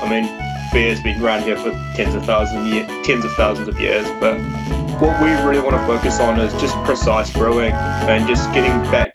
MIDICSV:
0, 0, Header, 1, 7, 480
1, 0, Start_track
1, 0, Key_signature, 3, "major"
1, 0, Tempo, 331126
1, 1537, Time_signature, 4, 2, 24, 8
1, 13113, End_track
2, 0, Start_track
2, 0, Title_t, "Nylon-string guitar"
2, 0, Program_c, 0, 24
2, 64, Note_on_c, 0, 61, 61
2, 72, Note_on_c, 0, 64, 58
2, 76, Note_on_c, 0, 69, 72
2, 164, Note_off_c, 0, 61, 0
2, 165, Note_off_c, 0, 64, 0
2, 168, Note_off_c, 0, 69, 0
2, 324, Note_on_c, 0, 61, 63
2, 332, Note_on_c, 0, 64, 54
2, 334, Note_on_c, 0, 69, 65
2, 581, Note_off_c, 0, 61, 0
2, 584, Note_off_c, 0, 64, 0
2, 586, Note_off_c, 0, 69, 0
2, 1046, Note_on_c, 0, 61, 65
2, 1055, Note_on_c, 0, 64, 62
2, 1064, Note_on_c, 0, 66, 75
2, 1304, Note_off_c, 0, 61, 0
2, 1306, Note_off_c, 0, 64, 0
2, 1312, Note_off_c, 0, 66, 0
2, 1775, Note_on_c, 0, 61, 61
2, 1784, Note_on_c, 0, 64, 53
2, 1793, Note_on_c, 0, 69, 64
2, 1860, Note_off_c, 0, 61, 0
2, 1864, Note_off_c, 0, 64, 0
2, 1869, Note_off_c, 0, 69, 0
2, 2023, Note_on_c, 0, 61, 64
2, 2028, Note_on_c, 0, 64, 59
2, 2031, Note_on_c, 0, 68, 71
2, 2104, Note_off_c, 0, 61, 0
2, 2105, Note_off_c, 0, 64, 0
2, 2108, Note_off_c, 0, 68, 0
2, 2250, Note_on_c, 0, 61, 60
2, 2261, Note_on_c, 0, 64, 55
2, 2264, Note_on_c, 0, 66, 67
2, 2506, Note_off_c, 0, 61, 0
2, 2511, Note_off_c, 0, 64, 0
2, 2514, Note_off_c, 0, 66, 0
2, 2973, Note_on_c, 0, 61, 83
2, 2980, Note_on_c, 0, 64, 76
2, 2991, Note_on_c, 0, 69, 89
2, 3230, Note_off_c, 0, 61, 0
2, 3231, Note_off_c, 0, 64, 0
2, 3238, Note_off_c, 0, 69, 0
2, 3698, Note_on_c, 0, 62, 64
2, 3707, Note_on_c, 0, 66, 55
2, 3710, Note_on_c, 0, 71, 65
2, 3785, Note_off_c, 0, 62, 0
2, 3786, Note_off_c, 0, 71, 0
2, 3787, Note_off_c, 0, 66, 0
2, 3931, Note_on_c, 0, 62, 64
2, 3941, Note_on_c, 0, 66, 64
2, 3950, Note_on_c, 0, 71, 72
2, 4021, Note_off_c, 0, 62, 0
2, 4026, Note_off_c, 0, 66, 0
2, 4029, Note_off_c, 0, 71, 0
2, 4170, Note_on_c, 0, 62, 63
2, 4178, Note_on_c, 0, 66, 58
2, 4185, Note_on_c, 0, 71, 71
2, 4430, Note_off_c, 0, 62, 0
2, 4432, Note_off_c, 0, 66, 0
2, 4433, Note_off_c, 0, 71, 0
2, 4901, Note_on_c, 0, 62, 80
2, 4905, Note_on_c, 0, 66, 73
2, 4914, Note_on_c, 0, 71, 94
2, 5155, Note_off_c, 0, 62, 0
2, 5156, Note_off_c, 0, 66, 0
2, 5161, Note_off_c, 0, 71, 0
2, 5618, Note_on_c, 0, 61, 59
2, 5628, Note_on_c, 0, 64, 53
2, 5636, Note_on_c, 0, 69, 63
2, 5706, Note_off_c, 0, 61, 0
2, 5709, Note_off_c, 0, 64, 0
2, 5714, Note_off_c, 0, 69, 0
2, 5863, Note_on_c, 0, 61, 67
2, 5870, Note_on_c, 0, 64, 60
2, 5873, Note_on_c, 0, 69, 70
2, 5949, Note_off_c, 0, 61, 0
2, 5949, Note_off_c, 0, 64, 0
2, 5953, Note_off_c, 0, 69, 0
2, 6096, Note_on_c, 0, 61, 71
2, 6103, Note_on_c, 0, 64, 67
2, 6109, Note_on_c, 0, 69, 81
2, 6353, Note_off_c, 0, 61, 0
2, 6356, Note_off_c, 0, 64, 0
2, 6359, Note_off_c, 0, 69, 0
2, 6818, Note_on_c, 0, 61, 78
2, 6818, Note_on_c, 0, 64, 71
2, 6823, Note_on_c, 0, 69, 85
2, 7073, Note_off_c, 0, 64, 0
2, 7074, Note_off_c, 0, 61, 0
2, 7076, Note_off_c, 0, 69, 0
2, 7544, Note_on_c, 0, 61, 62
2, 7558, Note_on_c, 0, 64, 60
2, 7560, Note_on_c, 0, 69, 75
2, 7629, Note_off_c, 0, 61, 0
2, 7636, Note_off_c, 0, 64, 0
2, 7636, Note_off_c, 0, 69, 0
2, 7785, Note_on_c, 0, 61, 74
2, 7790, Note_on_c, 0, 64, 66
2, 7796, Note_on_c, 0, 69, 80
2, 8120, Note_off_c, 0, 61, 0
2, 8124, Note_off_c, 0, 64, 0
2, 8125, Note_off_c, 0, 69, 0
2, 8739, Note_on_c, 0, 61, 78
2, 8748, Note_on_c, 0, 64, 70
2, 8755, Note_on_c, 0, 69, 85
2, 8992, Note_off_c, 0, 61, 0
2, 8997, Note_off_c, 0, 64, 0
2, 9000, Note_off_c, 0, 69, 0
2, 9465, Note_on_c, 0, 59, 67
2, 9471, Note_on_c, 0, 64, 66
2, 9477, Note_on_c, 0, 68, 76
2, 9548, Note_off_c, 0, 64, 0
2, 9549, Note_off_c, 0, 59, 0
2, 9553, Note_off_c, 0, 68, 0
2, 9691, Note_on_c, 0, 59, 73
2, 9702, Note_on_c, 0, 64, 63
2, 9708, Note_on_c, 0, 71, 79
2, 10032, Note_off_c, 0, 59, 0
2, 10034, Note_off_c, 0, 64, 0
2, 10040, Note_off_c, 0, 71, 0
2, 10656, Note_on_c, 0, 59, 96
2, 10660, Note_on_c, 0, 64, 84
2, 10666, Note_on_c, 0, 68, 107
2, 10908, Note_off_c, 0, 59, 0
2, 10908, Note_off_c, 0, 64, 0
2, 10913, Note_off_c, 0, 68, 0
2, 11366, Note_on_c, 0, 61, 71
2, 11374, Note_on_c, 0, 66, 61
2, 11381, Note_on_c, 0, 69, 80
2, 11455, Note_off_c, 0, 61, 0
2, 11457, Note_off_c, 0, 66, 0
2, 11462, Note_off_c, 0, 69, 0
2, 11606, Note_on_c, 0, 61, 77
2, 11611, Note_on_c, 0, 66, 67
2, 11618, Note_on_c, 0, 69, 82
2, 11946, Note_off_c, 0, 61, 0
2, 11948, Note_off_c, 0, 66, 0
2, 11952, Note_off_c, 0, 69, 0
2, 12566, Note_on_c, 0, 61, 78
2, 12574, Note_on_c, 0, 66, 69
2, 12586, Note_on_c, 0, 69, 81
2, 12821, Note_off_c, 0, 61, 0
2, 12825, Note_off_c, 0, 66, 0
2, 12831, Note_off_c, 0, 69, 0
2, 13113, End_track
3, 0, Start_track
3, 0, Title_t, "Accordion"
3, 0, Program_c, 1, 21
3, 0, Note_on_c, 1, 80, 92
3, 325, Note_on_c, 1, 81, 88
3, 342, Note_off_c, 1, 80, 0
3, 552, Note_off_c, 1, 81, 0
3, 560, Note_on_c, 1, 78, 95
3, 790, Note_off_c, 1, 78, 0
3, 811, Note_on_c, 1, 80, 86
3, 1036, Note_off_c, 1, 80, 0
3, 1062, Note_on_c, 1, 83, 86
3, 1169, Note_off_c, 1, 83, 0
3, 1294, Note_on_c, 1, 81, 95
3, 1518, Note_off_c, 1, 81, 0
3, 1537, Note_on_c, 1, 80, 100
3, 1760, Note_off_c, 1, 80, 0
3, 1775, Note_on_c, 1, 78, 90
3, 2000, Note_off_c, 1, 78, 0
3, 2021, Note_on_c, 1, 76, 82
3, 2923, Note_off_c, 1, 76, 0
3, 3474, Note_on_c, 1, 78, 100
3, 3691, Note_off_c, 1, 78, 0
3, 3704, Note_on_c, 1, 76, 95
3, 4150, Note_off_c, 1, 76, 0
3, 4202, Note_on_c, 1, 74, 97
3, 5096, Note_off_c, 1, 74, 0
3, 5169, Note_on_c, 1, 71, 84
3, 5271, Note_off_c, 1, 71, 0
3, 5420, Note_on_c, 1, 69, 84
3, 6785, Note_off_c, 1, 69, 0
3, 7076, Note_on_c, 1, 59, 82
3, 7085, Note_on_c, 1, 56, 62
3, 7294, Note_off_c, 1, 59, 0
3, 7299, Note_off_c, 1, 56, 0
3, 7304, Note_on_c, 1, 61, 104
3, 7318, Note_on_c, 1, 57, 82
3, 7973, Note_off_c, 1, 61, 0
3, 7981, Note_off_c, 1, 57, 0
3, 8026, Note_on_c, 1, 62, 104
3, 8042, Note_on_c, 1, 59, 78
3, 8133, Note_off_c, 1, 62, 0
3, 8145, Note_off_c, 1, 59, 0
3, 8258, Note_on_c, 1, 64, 110
3, 8287, Note_on_c, 1, 61, 88
3, 8484, Note_off_c, 1, 64, 0
3, 8499, Note_off_c, 1, 61, 0
3, 8500, Note_on_c, 1, 62, 98
3, 8524, Note_on_c, 1, 59, 72
3, 8737, Note_off_c, 1, 59, 0
3, 8737, Note_on_c, 1, 61, 96
3, 8749, Note_off_c, 1, 62, 0
3, 8762, Note_on_c, 1, 57, 73
3, 9185, Note_off_c, 1, 61, 0
3, 9199, Note_off_c, 1, 57, 0
3, 9205, Note_on_c, 1, 59, 99
3, 9230, Note_on_c, 1, 56, 81
3, 9426, Note_off_c, 1, 56, 0
3, 9447, Note_on_c, 1, 56, 90
3, 9460, Note_off_c, 1, 59, 0
3, 9468, Note_on_c, 1, 52, 65
3, 10354, Note_off_c, 1, 56, 0
3, 10364, Note_off_c, 1, 52, 0
3, 10910, Note_on_c, 1, 59, 85
3, 10912, Note_on_c, 1, 56, 69
3, 11128, Note_off_c, 1, 56, 0
3, 11142, Note_on_c, 1, 57, 76
3, 11142, Note_on_c, 1, 61, 95
3, 11150, Note_off_c, 1, 59, 0
3, 11807, Note_off_c, 1, 57, 0
3, 11807, Note_off_c, 1, 61, 0
3, 11874, Note_on_c, 1, 59, 72
3, 11880, Note_on_c, 1, 62, 91
3, 12088, Note_off_c, 1, 59, 0
3, 12091, Note_off_c, 1, 62, 0
3, 12117, Note_on_c, 1, 61, 77
3, 12118, Note_on_c, 1, 64, 102
3, 12329, Note_off_c, 1, 61, 0
3, 12352, Note_off_c, 1, 64, 0
3, 12365, Note_on_c, 1, 62, 77
3, 12368, Note_on_c, 1, 66, 102
3, 12795, Note_off_c, 1, 62, 0
3, 12797, Note_off_c, 1, 66, 0
3, 12826, Note_on_c, 1, 59, 81
3, 12840, Note_on_c, 1, 62, 104
3, 13113, Note_off_c, 1, 59, 0
3, 13113, Note_off_c, 1, 62, 0
3, 13113, End_track
4, 0, Start_track
4, 0, Title_t, "Trombone"
4, 0, Program_c, 2, 57
4, 7063, Note_on_c, 2, 50, 71
4, 7287, Note_off_c, 2, 50, 0
4, 7315, Note_on_c, 2, 52, 83
4, 7979, Note_off_c, 2, 52, 0
4, 8006, Note_on_c, 2, 54, 76
4, 8118, Note_off_c, 2, 54, 0
4, 8241, Note_on_c, 2, 57, 91
4, 8474, Note_off_c, 2, 57, 0
4, 8480, Note_on_c, 2, 54, 82
4, 8714, Note_off_c, 2, 54, 0
4, 8728, Note_on_c, 2, 52, 90
4, 9181, Note_off_c, 2, 52, 0
4, 9195, Note_on_c, 2, 52, 85
4, 9430, Note_off_c, 2, 52, 0
4, 9439, Note_on_c, 2, 47, 75
4, 10350, Note_off_c, 2, 47, 0
4, 10898, Note_on_c, 2, 50, 69
4, 11121, Note_off_c, 2, 50, 0
4, 11136, Note_on_c, 2, 54, 77
4, 11804, Note_off_c, 2, 54, 0
4, 11868, Note_on_c, 2, 54, 71
4, 12085, Note_off_c, 2, 54, 0
4, 12112, Note_on_c, 2, 57, 80
4, 12326, Note_off_c, 2, 57, 0
4, 12348, Note_on_c, 2, 57, 86
4, 12786, Note_off_c, 2, 57, 0
4, 12828, Note_on_c, 2, 56, 85
4, 13113, Note_off_c, 2, 56, 0
4, 13113, End_track
5, 0, Start_track
5, 0, Title_t, "Fingered electric bass"
5, 0, Program_c, 3, 33
5, 572, Note_on_c, 3, 37, 79
5, 958, Note_off_c, 3, 37, 0
5, 1049, Note_on_c, 3, 37, 83
5, 1436, Note_off_c, 3, 37, 0
5, 1527, Note_on_c, 3, 33, 88
5, 1723, Note_off_c, 3, 33, 0
5, 2506, Note_on_c, 3, 37, 78
5, 2888, Note_off_c, 3, 37, 0
5, 2977, Note_on_c, 3, 37, 83
5, 3363, Note_off_c, 3, 37, 0
5, 3457, Note_on_c, 3, 33, 89
5, 3651, Note_off_c, 3, 33, 0
5, 4432, Note_on_c, 3, 38, 82
5, 4813, Note_off_c, 3, 38, 0
5, 4895, Note_on_c, 3, 38, 81
5, 5283, Note_off_c, 3, 38, 0
5, 5380, Note_on_c, 3, 33, 84
5, 5574, Note_off_c, 3, 33, 0
5, 6340, Note_on_c, 3, 37, 76
5, 6726, Note_off_c, 3, 37, 0
5, 6831, Note_on_c, 3, 37, 82
5, 7213, Note_off_c, 3, 37, 0
5, 7309, Note_on_c, 3, 33, 103
5, 8074, Note_off_c, 3, 33, 0
5, 8256, Note_on_c, 3, 40, 88
5, 8643, Note_off_c, 3, 40, 0
5, 8734, Note_on_c, 3, 33, 105
5, 9121, Note_off_c, 3, 33, 0
5, 9214, Note_on_c, 3, 28, 107
5, 9984, Note_off_c, 3, 28, 0
5, 10168, Note_on_c, 3, 35, 91
5, 10555, Note_off_c, 3, 35, 0
5, 10652, Note_on_c, 3, 28, 110
5, 11038, Note_off_c, 3, 28, 0
5, 11132, Note_on_c, 3, 30, 107
5, 11900, Note_off_c, 3, 30, 0
5, 12094, Note_on_c, 3, 37, 94
5, 12477, Note_off_c, 3, 37, 0
5, 12573, Note_on_c, 3, 30, 104
5, 12956, Note_off_c, 3, 30, 0
5, 13048, Note_on_c, 3, 28, 106
5, 13113, Note_off_c, 3, 28, 0
5, 13113, End_track
6, 0, Start_track
6, 0, Title_t, "Two-headed folk drums"
6, 90, Note_on_c, 9, 37, 68
6, 235, Note_off_c, 9, 37, 0
6, 806, Note_on_c, 9, 37, 63
6, 951, Note_off_c, 9, 37, 0
6, 1047, Note_on_c, 9, 37, 76
6, 1048, Note_on_c, 9, 36, 77
6, 1192, Note_off_c, 9, 37, 0
6, 1193, Note_off_c, 9, 36, 0
6, 1529, Note_on_c, 9, 36, 74
6, 1674, Note_off_c, 9, 36, 0
6, 2007, Note_on_c, 9, 37, 73
6, 2152, Note_off_c, 9, 37, 0
6, 2969, Note_on_c, 9, 37, 75
6, 2976, Note_on_c, 9, 36, 75
6, 3114, Note_off_c, 9, 37, 0
6, 3121, Note_off_c, 9, 36, 0
6, 3457, Note_on_c, 9, 36, 75
6, 3602, Note_off_c, 9, 36, 0
6, 3940, Note_on_c, 9, 37, 75
6, 4085, Note_off_c, 9, 37, 0
6, 4659, Note_on_c, 9, 37, 65
6, 4804, Note_off_c, 9, 37, 0
6, 4896, Note_on_c, 9, 37, 73
6, 4899, Note_on_c, 9, 36, 75
6, 5041, Note_off_c, 9, 37, 0
6, 5044, Note_off_c, 9, 36, 0
6, 5384, Note_on_c, 9, 36, 75
6, 5529, Note_off_c, 9, 36, 0
6, 5860, Note_on_c, 9, 37, 72
6, 6005, Note_off_c, 9, 37, 0
6, 6588, Note_on_c, 9, 37, 62
6, 6733, Note_off_c, 9, 37, 0
6, 6826, Note_on_c, 9, 37, 78
6, 6829, Note_on_c, 9, 36, 77
6, 6971, Note_off_c, 9, 37, 0
6, 6974, Note_off_c, 9, 36, 0
6, 7306, Note_on_c, 9, 37, 86
6, 7309, Note_on_c, 9, 36, 88
6, 7451, Note_off_c, 9, 37, 0
6, 7454, Note_off_c, 9, 36, 0
6, 7791, Note_on_c, 9, 37, 78
6, 7936, Note_off_c, 9, 37, 0
6, 8021, Note_on_c, 9, 37, 85
6, 8166, Note_off_c, 9, 37, 0
6, 8254, Note_on_c, 9, 37, 88
6, 8259, Note_on_c, 9, 36, 84
6, 8399, Note_off_c, 9, 37, 0
6, 8404, Note_off_c, 9, 36, 0
6, 8736, Note_on_c, 9, 36, 75
6, 8738, Note_on_c, 9, 37, 83
6, 8881, Note_off_c, 9, 36, 0
6, 8883, Note_off_c, 9, 37, 0
6, 8975, Note_on_c, 9, 37, 87
6, 9120, Note_off_c, 9, 37, 0
6, 9209, Note_on_c, 9, 37, 89
6, 9212, Note_on_c, 9, 36, 89
6, 9354, Note_off_c, 9, 37, 0
6, 9357, Note_off_c, 9, 36, 0
6, 9693, Note_on_c, 9, 37, 87
6, 9838, Note_off_c, 9, 37, 0
6, 9930, Note_on_c, 9, 37, 88
6, 10075, Note_off_c, 9, 37, 0
6, 10168, Note_on_c, 9, 36, 89
6, 10169, Note_on_c, 9, 37, 86
6, 10313, Note_off_c, 9, 36, 0
6, 10314, Note_off_c, 9, 37, 0
6, 10651, Note_on_c, 9, 36, 79
6, 10651, Note_on_c, 9, 37, 87
6, 10796, Note_off_c, 9, 36, 0
6, 10796, Note_off_c, 9, 37, 0
6, 10893, Note_on_c, 9, 37, 87
6, 11038, Note_off_c, 9, 37, 0
6, 11134, Note_on_c, 9, 36, 86
6, 11135, Note_on_c, 9, 37, 85
6, 11279, Note_off_c, 9, 36, 0
6, 11280, Note_off_c, 9, 37, 0
6, 11615, Note_on_c, 9, 37, 83
6, 11760, Note_off_c, 9, 37, 0
6, 11854, Note_on_c, 9, 37, 85
6, 11999, Note_off_c, 9, 37, 0
6, 12091, Note_on_c, 9, 37, 90
6, 12092, Note_on_c, 9, 36, 87
6, 12236, Note_off_c, 9, 37, 0
6, 12237, Note_off_c, 9, 36, 0
6, 12569, Note_on_c, 9, 37, 88
6, 12571, Note_on_c, 9, 36, 75
6, 12714, Note_off_c, 9, 37, 0
6, 12716, Note_off_c, 9, 36, 0
6, 12804, Note_on_c, 9, 37, 85
6, 12949, Note_off_c, 9, 37, 0
6, 13049, Note_on_c, 9, 36, 88
6, 13050, Note_on_c, 9, 37, 82
6, 13113, Note_off_c, 9, 36, 0
6, 13113, Note_off_c, 9, 37, 0
6, 13113, End_track
7, 0, Start_track
7, 0, Title_t, "Drums"
7, 91, Note_on_c, 9, 73, 61
7, 97, Note_on_c, 9, 63, 77
7, 236, Note_off_c, 9, 73, 0
7, 242, Note_off_c, 9, 63, 0
7, 330, Note_on_c, 9, 73, 67
7, 475, Note_off_c, 9, 73, 0
7, 568, Note_on_c, 9, 74, 64
7, 585, Note_on_c, 9, 63, 30
7, 713, Note_off_c, 9, 74, 0
7, 730, Note_off_c, 9, 63, 0
7, 1055, Note_on_c, 9, 63, 72
7, 1062, Note_on_c, 9, 73, 61
7, 1200, Note_off_c, 9, 63, 0
7, 1207, Note_off_c, 9, 73, 0
7, 1293, Note_on_c, 9, 73, 60
7, 1438, Note_off_c, 9, 73, 0
7, 1542, Note_on_c, 9, 63, 30
7, 1542, Note_on_c, 9, 74, 66
7, 1686, Note_off_c, 9, 63, 0
7, 1687, Note_off_c, 9, 74, 0
7, 2018, Note_on_c, 9, 73, 65
7, 2022, Note_on_c, 9, 63, 76
7, 2163, Note_off_c, 9, 73, 0
7, 2167, Note_off_c, 9, 63, 0
7, 2264, Note_on_c, 9, 73, 65
7, 2409, Note_off_c, 9, 73, 0
7, 2498, Note_on_c, 9, 74, 62
7, 2503, Note_on_c, 9, 63, 30
7, 2643, Note_off_c, 9, 74, 0
7, 2648, Note_off_c, 9, 63, 0
7, 2984, Note_on_c, 9, 73, 62
7, 2986, Note_on_c, 9, 63, 71
7, 3129, Note_off_c, 9, 73, 0
7, 3131, Note_off_c, 9, 63, 0
7, 3226, Note_on_c, 9, 73, 62
7, 3371, Note_off_c, 9, 73, 0
7, 3463, Note_on_c, 9, 74, 67
7, 3469, Note_on_c, 9, 63, 31
7, 3607, Note_off_c, 9, 74, 0
7, 3614, Note_off_c, 9, 63, 0
7, 3938, Note_on_c, 9, 73, 67
7, 3948, Note_on_c, 9, 63, 76
7, 4083, Note_off_c, 9, 73, 0
7, 4093, Note_off_c, 9, 63, 0
7, 4178, Note_on_c, 9, 73, 66
7, 4323, Note_off_c, 9, 73, 0
7, 4421, Note_on_c, 9, 74, 62
7, 4432, Note_on_c, 9, 63, 31
7, 4566, Note_off_c, 9, 74, 0
7, 4577, Note_off_c, 9, 63, 0
7, 4904, Note_on_c, 9, 73, 60
7, 4909, Note_on_c, 9, 63, 75
7, 5049, Note_off_c, 9, 73, 0
7, 5054, Note_off_c, 9, 63, 0
7, 5148, Note_on_c, 9, 73, 63
7, 5293, Note_off_c, 9, 73, 0
7, 5386, Note_on_c, 9, 74, 65
7, 5387, Note_on_c, 9, 63, 30
7, 5531, Note_off_c, 9, 74, 0
7, 5532, Note_off_c, 9, 63, 0
7, 5864, Note_on_c, 9, 73, 67
7, 5867, Note_on_c, 9, 63, 75
7, 6009, Note_off_c, 9, 73, 0
7, 6012, Note_off_c, 9, 63, 0
7, 6112, Note_on_c, 9, 63, 85
7, 6113, Note_on_c, 9, 73, 67
7, 6257, Note_off_c, 9, 63, 0
7, 6258, Note_off_c, 9, 73, 0
7, 6265, Note_on_c, 9, 63, 79
7, 6354, Note_on_c, 9, 74, 63
7, 6410, Note_off_c, 9, 63, 0
7, 6436, Note_on_c, 9, 64, 68
7, 6499, Note_off_c, 9, 74, 0
7, 6581, Note_off_c, 9, 64, 0
7, 6597, Note_on_c, 9, 63, 68
7, 6742, Note_off_c, 9, 63, 0
7, 6760, Note_on_c, 9, 64, 88
7, 6835, Note_on_c, 9, 73, 59
7, 6905, Note_off_c, 9, 64, 0
7, 6925, Note_on_c, 9, 64, 76
7, 6980, Note_off_c, 9, 73, 0
7, 7066, Note_on_c, 9, 73, 64
7, 7070, Note_off_c, 9, 64, 0
7, 7084, Note_on_c, 9, 64, 84
7, 7211, Note_off_c, 9, 73, 0
7, 7229, Note_off_c, 9, 64, 0
7, 7236, Note_on_c, 9, 64, 86
7, 7305, Note_on_c, 9, 74, 76
7, 7328, Note_on_c, 9, 63, 33
7, 7381, Note_off_c, 9, 64, 0
7, 7450, Note_off_c, 9, 74, 0
7, 7473, Note_off_c, 9, 63, 0
7, 7783, Note_on_c, 9, 73, 73
7, 7800, Note_on_c, 9, 63, 83
7, 7928, Note_off_c, 9, 73, 0
7, 7945, Note_off_c, 9, 63, 0
7, 8021, Note_on_c, 9, 73, 77
7, 8166, Note_off_c, 9, 73, 0
7, 8274, Note_on_c, 9, 63, 35
7, 8274, Note_on_c, 9, 64, 90
7, 8275, Note_on_c, 9, 74, 74
7, 8419, Note_off_c, 9, 63, 0
7, 8419, Note_off_c, 9, 64, 0
7, 8420, Note_off_c, 9, 74, 0
7, 8744, Note_on_c, 9, 73, 73
7, 8751, Note_on_c, 9, 63, 83
7, 8889, Note_off_c, 9, 73, 0
7, 8895, Note_off_c, 9, 63, 0
7, 8977, Note_on_c, 9, 73, 71
7, 9122, Note_off_c, 9, 73, 0
7, 9211, Note_on_c, 9, 74, 75
7, 9224, Note_on_c, 9, 63, 37
7, 9356, Note_off_c, 9, 74, 0
7, 9369, Note_off_c, 9, 63, 0
7, 9687, Note_on_c, 9, 73, 74
7, 9708, Note_on_c, 9, 63, 90
7, 9832, Note_off_c, 9, 73, 0
7, 9853, Note_off_c, 9, 63, 0
7, 9930, Note_on_c, 9, 73, 73
7, 10075, Note_off_c, 9, 73, 0
7, 10172, Note_on_c, 9, 74, 76
7, 10189, Note_on_c, 9, 63, 38
7, 10189, Note_on_c, 9, 64, 87
7, 10317, Note_off_c, 9, 74, 0
7, 10334, Note_off_c, 9, 63, 0
7, 10334, Note_off_c, 9, 64, 0
7, 10653, Note_on_c, 9, 73, 73
7, 10666, Note_on_c, 9, 63, 83
7, 10666, Note_on_c, 9, 64, 76
7, 10798, Note_off_c, 9, 73, 0
7, 10811, Note_off_c, 9, 63, 0
7, 10811, Note_off_c, 9, 64, 0
7, 10892, Note_on_c, 9, 73, 71
7, 11037, Note_off_c, 9, 73, 0
7, 11132, Note_on_c, 9, 74, 76
7, 11146, Note_on_c, 9, 63, 34
7, 11277, Note_off_c, 9, 74, 0
7, 11290, Note_off_c, 9, 63, 0
7, 11603, Note_on_c, 9, 73, 73
7, 11622, Note_on_c, 9, 63, 85
7, 11748, Note_off_c, 9, 73, 0
7, 11767, Note_off_c, 9, 63, 0
7, 11858, Note_on_c, 9, 73, 75
7, 12003, Note_off_c, 9, 73, 0
7, 12097, Note_on_c, 9, 74, 72
7, 12101, Note_on_c, 9, 63, 38
7, 12101, Note_on_c, 9, 64, 90
7, 12242, Note_off_c, 9, 74, 0
7, 12246, Note_off_c, 9, 63, 0
7, 12246, Note_off_c, 9, 64, 0
7, 12579, Note_on_c, 9, 63, 83
7, 12583, Note_on_c, 9, 73, 72
7, 12724, Note_off_c, 9, 63, 0
7, 12728, Note_off_c, 9, 73, 0
7, 12814, Note_on_c, 9, 73, 69
7, 12959, Note_off_c, 9, 73, 0
7, 13055, Note_on_c, 9, 74, 77
7, 13058, Note_on_c, 9, 63, 34
7, 13058, Note_on_c, 9, 64, 70
7, 13113, Note_off_c, 9, 63, 0
7, 13113, Note_off_c, 9, 64, 0
7, 13113, Note_off_c, 9, 74, 0
7, 13113, End_track
0, 0, End_of_file